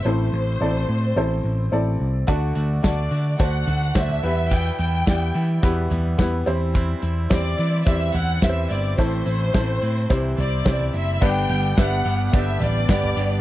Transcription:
<<
  \new Staff \with { instrumentName = "Violin section" } { \time 4/4 \key g \major \tempo 4 = 108 c''2. r4 | r4 d''4 fis''4 e''4 | g''8 g''4. r2 | r4 d''4 e''8 fis''8 e''8 d''8 |
c''2~ c''8 d''4 e''8 | g''4 fis''8.~ fis''32 fis''32 e''8 d''4. | }
  \new Staff \with { instrumentName = "Upright piano" } { \time 4/4 \key g \major <c' e' a' c''>8 r8 <c' e' a' d''>8 r8 <c' e' a' c''>8 r8 <c' e' a' d''>8 r8 | <d' fis' a' d''>8 r8 <d' fis' a' d''>8 r8 <d' fis' a' c''>8 r8 <d' fis' a' c''>8 <b e' g' b'>8~ | <b e' g' b'>8 r8 <b e' g' d''>8 r8 <b e' g' b'>8 r8 <b e' g' b'>8 <c' e' g' c''>8~ | <c' e' g' c''>8 r8 <c' e' g' c''>8 r8 <c' e' g' d''>8 r8 <c' e' g' b' c''>8 r8 |
<c' e' a' c''>8 r8 <c' e' a' c''>8 r8 <c' e' g' c''>8 r8 <c' e' g' c'' d''>8 r8 | <b d' g' b' d''>8 r8 <b d' g' b' e''>8 r8 <b d' g' b' d''>8 r8 <b d' g' b' d''>8 r8 | }
  \new Staff \with { instrumentName = "Upright piano" } { \clef bass \time 4/4 \key g \major a,4. r2 r8 | d4. r2 e8~ | e4 r2 r8 e8~ | e4 r2. |
a,4. r8 c4. r8 | g,4. r2 r8 | }
  \new Staff \with { instrumentName = "Clean electric guitar" } { \time 4/4 \key g \major r1 | <d a d' fis'>8 <a d' fis'>8 <d a d' fis'>8 <a d' fis'>8 <d a d' fis'>8 <a d' fis'>8 <d a d' fis'>8 <e g b e'>8 | <e, b, e g b e'>8 <e g b e'>8 <e g b e'>8 <e g b e'>8 <e, b, e g b e'>8 <e g b e'>8 <e g b e'>8 <g c' e'>8 | <e g c' e'>8 <g c' e'>8 <e g c' e'>8 <g c' e'>8 <e g c' e'>8 <g c' e'>8 <e g c' e'>8 <g c' e'>8 |
<a, e a c' e'>8 <a c' e'>8 <e a c' e'>8 <a c' e'>8 <c e g c' e'>8 <g c' e'>8 <e g c' e'>8 <g c' e'>8 | <g, d g b d' g'>8 <g b d' g'>8 <g b d' g'>8 <g b d' g'>8 <g, d g b d' g'>8 <g b d' g'>8 <g b d' g'>8 <g b d' g'>8 | }
  \new Staff \with { instrumentName = "Analog synth pad" } { \time 4/4 \key g \major r1 | r1 | r1 | r1 |
r1 | <d g b g'>1 | }
  \new Staff \with { instrumentName = "Picked electric bass" } { \clef bass \time 4/4 \key g \major a,,8 a,,8 a,,8 a,8 a,,8 a,,8 a,,8 c,8 | d,8 d,8 d,8 d8 d,8 d,8 d,8 e,8~ | e,8 e,8 e,8 e8 e,8 e,8 e,8 e,8~ | e,8 e,8 e,8 e8 e,8 e,8 e,8 g,,8 |
a,,8 a,,8 a,,8 a,8 c,8 c,8 c,8 fis,,8 | g,,8 g,,8 g,,8 g,,8 g,,8 a,,8 g,,8 g,,8 | }
  \new DrumStaff \with { instrumentName = "Drums" } \drummode { \time 4/4 r4 r4 r4 r4 | <hh bd>8 hh8 <hh bd sn>8 hh8 <hh bd>8 <hh tomfh>16 hh16 <hh bd sn>16 tomfh16 hh8 | <hh bd>8 hh8 <hh bd sn>8 hh8 <hh bd>8 <hh tomfh>8 <hh bd sn>8 hh8 | <hh bd>8 hh8 <hh bd sn>8 hh8 <hh bd>8 <hh tomfh>8 <hh bd sn>8 hh8 |
<hh bd>8 hh8 <hh bd sn>8 hh8 <hh bd>8 <hh tomfh>8 <hh bd sn>16 tomfh16 hh8 | <cymc bd>8 cymr8 <bd cymr sn>8 cymr8 <bd cymr>8 <cymr tomfh>8 <bd cymr sn>16 tomfh16 cymr8 | }
>>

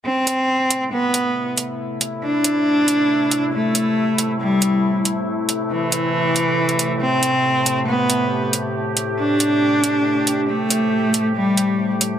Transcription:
<<
  \new Staff \with { instrumentName = "Cello" } { \time 4/4 \key a \minor \tempo 4 = 138 c'2 b4. r8 | r4 d'2. | a2 g4. r8 | r4 e2. |
c'2 b4. r8 | r4 d'2. | a2 g4. r8 | }
  \new Staff \with { instrumentName = "Ambient pad" } { \time 4/4 \key a \minor << { e'1~ | e'1~ | e'1~ | e'1 |
g'1~ | g'1~ | g'1 | } \\ { <a, c a>1~ | <a, c a>1~ | <a, c a>1~ | <a, c a>1~ |
<a, c a>1~ | <a, c a>1~ | <a, c a>1 | } >> }
  \new DrumStaff \with { instrumentName = "Drums" } \drummode { \time 4/4 r8 hh8 r8 hh8 r8 hh8 r8 hh8 | r8 hh8 r8 hh8 r8 hh8 r8 hh8 | r8 hh8 r8 hh8 r8 hh8 r8 hh8 | r8 hh8 r8 hh8 r8 hh8 r16 hh16 hh8 |
r8 hh8 r8 hh8 r8 hh8 r8 hh8 | r8 hh8 r8 hh8 r8 hh8 r8 hh8 | r8 hh8 r8 hh8 r8 hh8 r8 hh8 | }
>>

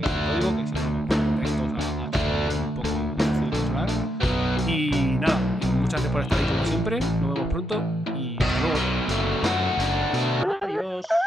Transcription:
<<
  \new Staff \with { instrumentName = "Overdriven electric guitar" } { \clef bass \time 6/8 \key d \major \tempo 4. = 58 <d a d'>8 <d a>8 <d a>8 <d a>8 <d a>8 <d a>8 | <d a d'>8 <d a>8 <d a>8 <d a>8 <d a>8 <d a>8 | <b, fis b>8 <b, fis>8 <b, fis>8 <b, fis>8 <b, fis>8 <b, fis>8 | <a, e g>8 <a, e>8 <a, e>8 <a, e>8 <a, e>8 <a, e>8 |
b,8 fis8 a8 fis'8 d'8 a8 | }
  \new Staff \with { instrumentName = "Fingered electric bass" } { \clef bass \time 6/8 \key d \major d,4 d,8 d,8 d,8 d,8 | d,4 d,8 d,8 bes,,4 | b,,4 b,,8 b,,8 b,,8 b,,8 | a,,4 a,,8 r4. |
b,,8 b,,8 fis,,8 fis,8 fis,,8 b,8 | }
  \new DrumStaff \with { instrumentName = "Drums" } \drummode { \time 6/8 <hh bd>8 hh8 hh8 <hh sn>8 hh8 hh8 | <hh bd>8 hh8 hh8 <hh sn>8 hh8 hh8 | <hh bd>8 hh8 hh8 <hh sn>8 hh8 hh8 | <hh bd>8 hh8 hh8 r4. |
<cymc bd>8 hh8 hh8 <hh sn>8 hh8 hh8 | }
>>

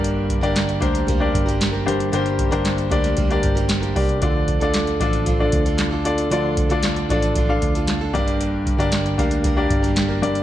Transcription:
<<
  \new Staff \with { instrumentName = "Upright piano" } { \time 4/4 \key g \minor \tempo 4 = 115 <d' g' bes' d''>8 r16 <d' g' bes' d''>8. <d' g' bes' c''>8. <d' g' bes' d''>4 r16 <d' g' bes' c''>8 | <d' g' bes' c''>8. <d' g' bes' c''>8. <d' g' bes' d''>8. <d' g' bes' d''>4 r16 <d' g' bes' d''>8 | <d' f' a' d''>8. <d' f' a' d''>8. <d' f' a' d''>8. <d' f' a' d''>4 r16 <d' f' a' d''>8 | <d' f' a' d''>8. <d' f' a' d''>8. <d' f' a' d''>8. <d' f' a' f''>4 r16 <d' g' bes' d''>8~ |
<d' g' bes' d''>8 r16 <d' g' bes' d''>8. <d' g' bes' f''>8. <d' g' bes' d''>4 r16 <d' g' bes' d''>8 | }
  \new Staff \with { instrumentName = "Upright piano" } { \clef bass \time 4/4 \key g \minor g,4 r2 r8 g,8~ | g,4 r2. | d4. r2 r8 | d4. r2 g,8~ |
g,4 r2 r8 g,8 | }
  \new Staff \with { instrumentName = "Steel-string acoustic guitar" } { \time 4/4 \key g \minor <g, d g bes g' bes'>8. <g bes g' bes'>8. <g bes g' bes'>8 <g bes g' bes'>8. <g bes g' bes'>8 <g bes g' bes'>8. | <g bes g' bes'>8. <g bes g' bes'>8. <g bes g' bes'>8 <g bes g' bes'>8. <g bes g' bes'>8 <g bes g' bes'>8. | <f d' f' a'>8. <d' f' a'>8. <f d' f' a'>8 <f d' f' a'>8. <d' f' a'>8 <d' f' a'>8. | <f d' f' a'>8. <d' f' a'>8. <f d' f' a'>8 <f d' f' a'>8. <d' f' a'>8 <d' f' a'>16 <g, d g bes d' bes'>8~ |
<g, d g bes d' bes'>8. <g bes d' bes'>8. <g bes d' bes'>8 <g bes d' bes'>8. <g bes d' bes'>8 <g bes d' bes'>8. | }
  \new Staff \with { instrumentName = "Picked electric bass" } { \clef bass \time 4/4 \key g \minor g,,8. g,,8. d,4 g,,4. | g,,8. g,,8. d,4 g,,4 c,8 | d,8. d,8. a,,4 d,4. | d,8. d,8. a,,4 d,4 g,,8~ |
g,,8. g,,8. d,4 g,,4. | }
  \new DrumStaff \with { instrumentName = "Drums" } \drummode { \time 4/4 hh8 <hh bd>16 hh16 <hc hh sn>16 hh16 <hh bd>16 hh16 <hh bd>8 <hh bd>16 hh16 <hc hh sn>8 hh16 hh16 | hh16 hh16 <hh bd>16 hh16 <hc hh sn>16 hh16 <hh bd>16 <hh sn>16 <hh bd>16 hh16 <hh bd>16 hh16 <hc hh sn>16 hh16 <hho bd>16 hh16 | <hh bd>8 <hh bd>16 hh16 <hc hh sn>16 hh16 <hh bd>16 hh16 <hh bd>8 <hh bd>16 hh16 <hc hh sn>8 hh16 hh16 | hh8 <hh bd>16 hh16 <hc hh sn>16 hh16 <hh bd>16 hh16 <hh bd>8 <hh bd>16 hh16 <hc hh sn>8 <hh bd>16 hh16 |
hh8 <hh bd>16 hh16 <hc hh sn>16 hh16 <hh bd>16 hh16 <hh bd>8 <hh bd>16 hh16 <hc hh sn>8 hh16 hh16 | }
>>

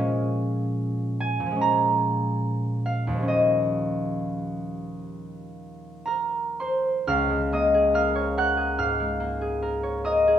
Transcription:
<<
  \new Staff \with { instrumentName = "Harp" } { \time 4/4 \key des \major \tempo 4 = 71 << { f''4. aes''8 bes''4. f''8 | ees''2. <bes' bes''>8 <c'' c'''>8 | <f'' f'''>8 <ees'' ees'''>8 <f'' f'''>8 <ges'' ges'''>8 <f'' f'''>4. <ees'' ees'''>8 | } \\ { r1 | r1 | des,16 aes16 bes16 aes'16 bes'16 des''16 bes'16 aes'16 aes,16 aes16 bes16 aes'16 bes'16 des''16 bes'16 aes'16 | } >> }
  \new Staff \with { instrumentName = "Harp" } { \clef bass \time 4/4 \key des \major <bes, f aes des'>2 <bes, f aes des'>2 | <ees, f g des'>1~ | <ees, f g des'>1 | }
>>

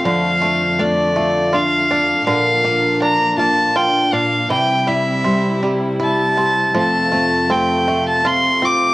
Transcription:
<<
  \new Staff \with { instrumentName = "Fiddle" } { \time 3/4 \key f \major \tempo 4 = 81 f''4 d''4 f''4 | f''4 bes''8 a''8 g''8 f''8 | g''8 e''4 r8 a''4 | a''4 g''8. a''16 c'''8 d'''8 | }
  \new Staff \with { instrumentName = "Steel-string acoustic guitar" } { \time 3/4 \key f \major << { r8 d'4 f'8 d'8 f'8 | <bes d' f' bes'>8 d'4 f'4. | r8 e'4 g'8 e'8 g'8 | <a c' f' a'>8 c'4 f'8 c'8 f'8 | } \\ { f4 a2 | bes,2 r8 bes,8 | c4 g2 | f4 a2 | } >> }
  \new Staff \with { instrumentName = "Five-string banjo" } { \time 3/4 \key f \major d8 a8 d'8 a8 f'8 d'8 | d8 bes8 d'8 bes8 f'8 d'8 | e8 g8 c'8 g8 e'8 c'8 | f8 a8 c'8 a8 f'8 c'8 | }
  \new Staff \with { instrumentName = "String section" } { \clef bass \time 3/4 \key f \major <f, d a>2. | <bes, f d'>2. | <c g e'>2. | <f, c a>2. | }
>>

